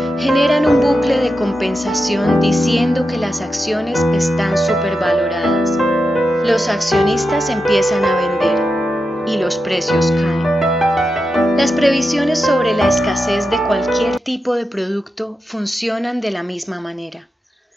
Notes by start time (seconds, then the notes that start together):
Already playing: E2 G3 B3 E4 D5 E5
0.29 C5
0.67 B1 A3 B3 D4 B4
1.87 A4
2.24 E2 G3 B3 D4
2.28 G4
3.94 E2 B4
4.52 D5
4.68 E5
5.06 D5
5.44 G3 B3 E4 E5
5.79 C5
6.16 B4
6.91 D2 G4
7.29 A4
7.65 B4
8.03 C5
8.40 A3 E4 D5
9.88 E2 B4
10.45 D5
10.62 E5
10.81 G5
10.97 F#5
11.16 E5
11.34 G3 B3 E4 D5
12.43 C5
12.81 B1 D5
13.52 A4
13.88 B4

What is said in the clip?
generan un bucle de compensación diciendo que las acciones están supervaloradas. Los accionistas empiezan a vender y los precios caen. Las previsiones sobre la escasez de cualquier tipo de producto funcionan de la misma manera.